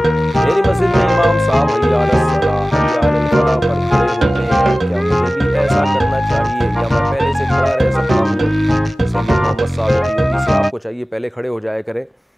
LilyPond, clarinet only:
\new Staff \with { instrumentName = "Clarinet" } { \time 4/4 \key f \dorian \tempo 4 = 201 r1 | r1 | r1 | r1 |
r8 aes'4 bes'4 c''8 f''8 bes''8 | aes''2. r4 | bes''8 aes''8 f''8 ees''8 c''8 bes'8 f'8 ees'8 | ees'2 r2 |
r4 c''8 ees''4 f''8 ees''8 ees''8 | }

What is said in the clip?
میری مسجد میں امام صاحب حی علی الصلاح حی علی الفلاح پر کھڑے ہوتے ہیں کیا مجھے بھی ایسا کرنا چاہیے یا میں پہلے سے کھڑا رہ سکتا ہوں سید محمد صادق یو پی سے آپ کو چاہیے پہلے کھڑے ہو جایا کریں